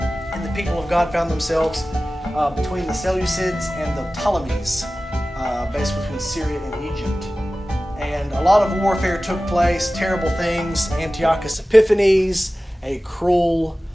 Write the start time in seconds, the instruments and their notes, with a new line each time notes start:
Already playing: nylon-string guitar C3, pan flute E5, quena E6
0.00 charango E4 G4 C5 E5 G5, nylon-string guitar G4, bombo low, shaker
0.33 nylon-string guitar G3, charango E4 C5 E5 G5, bombo rim
0.48 charango E4 C5 G5, bombo low
0.65 nylon-string guitar D3, charango A4 D5 F#5, pan flute D5, quena D6, bombo low, shaker
0.97 nylon-string guitar A3, charango A4 D5 F#5, pan flute B4, quena B5
1.12 charango D5 F#5
1.28 nylon-string guitar D4, charango A4 D5 F#5, pan flute A4, quena A5, bombo low, shaker
1.61 nylon-string guitar A3, charango A4 D5 F#5, bombo rim
1.76 charango D5 F#5, bombo low
1.92 nylon-string guitar D4, charango A4 D5 F#5, bombo low, shaker
2.24 nylon-string guitar A3 D5, charango A4 D5 F#5, bombo rim
2.40 charango D5 F#5
2.56 nylon-string guitar F#4 E5, charango A4 D5 F#5, bombo low, shaker
2.89 nylon-string guitar A3 F#5, charango A4 D5 F#5, bombo rim, bombo low
3.04 charango D5 F#5, bombo low
3.20 nylon-string guitar E3, charango E4 B4 E5 G5 B5, pan flute E5, quena E6, bombo low, shaker
3.52 nylon-string guitar B3, charango E4 E5 G5 B5
3.69 charango E4 E5 B5
3.84 nylon-string guitar E3, charango E4 B4 E5 G5 B5, bombo low, shaker
4.16 nylon-string guitar B3, charango E4 E5 G5 B5, pan flute D5, quena D6, bombo rim
4.32 charango E4 E5 B5, bombo low
4.49 charango E4 B4 E5 G5 B5, nylon-string guitar G4, pan flute B4, quena B5, bombo low, shaker
4.81 nylon-string guitar B3, charango E4 E5 G5 B5, pan flute E5, quena E6
4.96 charango E4 E5 B5
5.12 charango E4 B4 E5 G5 B5, nylon-string guitar G4, bombo low, shaker
5.44 nylon-string guitar B3, charango E4 E5 G5 B5, bombo rim
5.61 charango E4 E5 B5, bombo low
5.70 pan flute E5, quena E6
5.77 nylon-string guitar G2, charango G4 B4 D5 G5 B5, pan flute D5, quena D6, bombo low, shaker
6.09 nylon-string guitar D3, charango B4 D5 G5 B5, pan flute B4, quena B5
6.24 charango B4 D5 B5
6.40 nylon-string guitar D4, charango G4 B4 D5 G5 B5, pan flute A4, quena A5, bombo low, shaker
6.72 nylon-string guitar D3, charango B4 D5 G5 B5, bombo rim
6.88 charango B4 D5 B5, bombo low
7.03 nylon-string guitar G3, charango G4 B4 D5 G5 B5, bombo low, shaker
7.36 nylon-string guitar D3, charango B4 D5 G5 B5, bombo low
7.53 charango B4 D5 B5
7.69 nylon-string guitar B3, charango G4 B4 D5 G5 B5, bombo low, shaker
8.00 nylon-string guitar D3, charango B4 D5 G5 B5, bombo rim, bombo low
8.16 charango B4 D5 B5, bombo low
8.32 nylon-string guitar C3, charango E4 G4 C5 E5 G5, pan flute E5, quena E6, bombo low, shaker
8.65 nylon-string guitar G3, charango E4 C5 E5 G5
8.81 charango E4 C5 G5
8.97 nylon-string guitar E4, charango E4 G4 C5 E5 G5, bombo low, shaker
9.29 nylon-string guitar G3, charango E4 C5 E5 G5, pan flute D5, quena D6, bombo rim
9.45 charango E4 C5 G5, bombo low
9.61 nylon-string guitar E4, charango E4 G4 C5 E5 G5, pan flute C5, quena C6, bombo low, shaker
9.93 nylon-string guitar G3, charango E4 C5 E5 G5, pan flute E5, quena E6
10.10 charango E4 C5 G5
10.25 charango E4 G4 C5 E5 G5, nylon-string guitar G4, bombo low, shaker
10.57 nylon-string guitar G3, charango E4 C5 E5 G5, bombo rim
10.73 charango E4 C5 G5, bombo low
10.90 nylon-string guitar D3, charango A4 D5 F#5, pan flute D5, quena D6, bombo low, shaker
11.21 nylon-string guitar A3, charango A4 D5 F#5, pan flute B4, quena B5
11.36 charango D5 F#5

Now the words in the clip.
and the people of God found themselves uh, between the Seleucids and the Ptolemies, uh, basically between Syria and Egypt. And a lot of warfare took place, terrible things. Antiochus Epiphanes, a cruel,